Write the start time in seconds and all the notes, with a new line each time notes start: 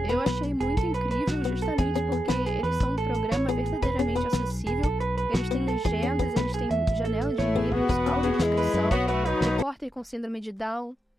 Already playing: E1
0.09 B3 B4, closed hi-hat
0.26 B1 B3, snare, closed hi-hat
0.43 closed hi-hat
0.60 E1 G#4, closed hi-hat
0.77 B1 A4, kick, closed hi-hat
0.94 B4, closed hi-hat
1.11 B4, closed hi-hat
1.27 B1 F#4, snare, closed hi-hat
1.44 B3, closed hi-hat
1.61 A4, closed hi-hat
1.78 E2 G#3 G#4, kick, closed hi-hat
1.95 C#4 G#4, closed hi-hat
2.12 B3, closed hi-hat
2.28 B1 B3 B4, snare, closed hi-hat
2.46 G#4, closed hi-hat
2.63 E2 B4, closed hi-hat
2.80 A1, kick, closed hi-hat
2.98 A4, closed hi-hat
3.15 closed hi-hat
3.32 A1 C#5, snare, closed hi-hat
3.49 B3 G#4, closed hi-hat
3.66 closed hi-hat
3.82 E1 G#3 B4, kick, closed hi-hat
3.99 C#4 G#4, closed hi-hat
4.15 B3 B4, closed hi-hat
4.33 B1 B3, snare, closed hi-hat
4.50 closed hi-hat
4.66 E1 G#4, closed hi-hat
4.83 B1 A4, kick, closed hi-hat
5.00 B4, closed hi-hat
5.17 B4, closed hi-hat
5.34 B1 F#4, snare, closed hi-hat
5.51 B3, closed hi-hat
5.68 A4, closed hi-hat
5.84 E2 G#3 G#4, kick, closed hi-hat
6.02 C#4 G#4, closed hi-hat
6.19 B3, kick, closed hi-hat
6.36 B1 B3 B4, snare, closed hi-hat
6.54 G#4, closed hi-hat
6.70 E2 E5, closed hi-hat
6.87 A1, kick, closed hi-hat
7.04 A4, closed hi-hat
7.22 closed hi-hat
7.38 A1 A3 E4 C#5, snare
7.55 B3 G#4, mid tom
7.72 B3 F#4, floor tom
7.89 E1 G#3 B4, kick, closed hi-hat
8.06 C#4, closed hi-hat
8.23 B3 G#4, closed hi-hat
8.39 E2 G#3 B3 E4, snare, closed hi-hat
8.57 B4, closed hi-hat
8.74 F#2 B4, closed hi-hat
8.91 B1 B3 F#4 C#5, kick, closed hi-hat
9.07 A3 F#4 B4, closed hi-hat
9.25 F#3 D#4 B4, closed hi-hat
9.41 B1 B4, snare, closed hi-hat
9.58 G#3 B3 E4 A4, closed hi-hat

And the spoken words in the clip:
Eu achei muito incrível, justamente porque eles são um programa verdadeiramente acessível. Eles têm legendas, eles têm janela de libras, audiodescrição, repórter com síndrome de Down,